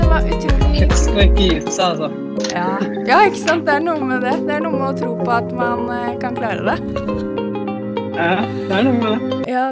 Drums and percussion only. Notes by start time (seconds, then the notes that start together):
0.02 kick, low conga, shaker
0.20 shaker
0.32 shaker
0.49 finger snap, cross-stick, shaker
0.61 kick, high bongo, shaker
0.78 kick, shaker
0.91 finger snap, cross-stick, clap, open hi-hat
1.07 shaker
1.20 kick, low bongo, low conga, shaker
1.37 high bongo, shaker
1.49 finger snap, cross-stick
1.67 low bongo, shaker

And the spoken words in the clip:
det var utrolig Kunst kult. må ikke gi seg, altså. Ja. ja, ikke sant. Det er noe med det. Det er noe med å tro på at man eh, kan klare det. Ja, det er noe med det. Ja,